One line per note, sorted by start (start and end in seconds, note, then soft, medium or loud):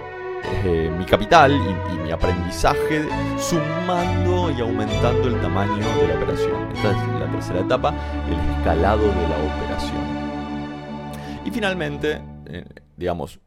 0.00 0.85 F#4 medium
0.00 0.43 B4 medium
0.00 0.31 D5 medium
0.00 0.31 F#5 medium
0.00 0.32 B5 medium
0.42 0.80 B1 medium
0.42 0.64 D#5 medium
0.42 0.64 A5 medium
0.42 0.63 B5 medium
0.86 2.20 D#4 medium
0.86 1.08 F#4 medium
1.09 1.17 G4 medium
1.31 1.69 F#1 medium
1.31 1.97 B4 loud
1.31 1.52 D#5 medium
1.31 1.52 A5 medium
1.31 1.52 B5 medium
1.98 2.06 C#5 medium
2.20 2.58 E2 medium
2.20 2.64 E4 medium
2.20 2.41 E5 medium
2.20 2.41 G5 medium
2.20 2.42 B5 medium
2.64 3.08 D4 medium
2.64 2.85 A4 loud
2.87 3.10 B4 medium
3.08 3.46 A1 medium
3.08 3.52 C#4 medium
3.08 3.53 C#5 loud
3.08 3.30 E5 medium
3.08 3.30 A5 medium
3.52 3.98 E4 medium
3.52 3.75 D5 loud
3.75 3.98 E5 loud
3.97 4.36 F#1 medium
3.97 4.42 D4 medium
3.97 4.19 F#5 medium
3.97 4.19 A5 medium
3.97 4.19 D6 medium
4.43 4.87 C#4 medium
4.43 4.51 E4 loud
4.66 4.88 F#4 loud
4.88 5.27 G1 loud
4.88 5.34 B3 medium
4.88 5.34 A4 loud
4.88 5.10 E5 medium
4.88 5.10 B5 medium
4.88 5.10 D6 medium
5.34 5.81 E4 loud
5.34 5.58 G4 loud
5.58 5.81 B4 loud
5.80 6.20 A1 medium
5.80 6.27 D4 medium
5.80 6.04 A4 loud
5.80 6.03 F#5 loud
5.80 6.03 A5 medium
5.80 6.03 D6 medium
6.04 6.28 G4 loud
6.27 6.75 C#4 medium
6.27 6.52 A4 loud
6.52 6.60 E4 loud
6.76 7.17 A1 medium
6.76 7.24 B3 medium
6.76 7.24 F#4 loud
6.76 6.99 G5 medium
6.76 7.00 B5 medium
6.76 6.99 C#6 medium
7.24 7.50 C#4 medium
7.24 7.75 E4 medium
7.75 12.05 D2 medium
7.75 12.06 D2 medium
7.75 12.05 D4 loud
7.75 12.07 D5 medium
7.75 12.07 F#5 medium
7.75 12.06 A5 medium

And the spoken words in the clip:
eh, mi capital y, mi aprendizaje sumando y aumentando el tamaño de la operación. Esta es la tercera etapa, el escalado de la operación. Y finalmente, eh, digamos,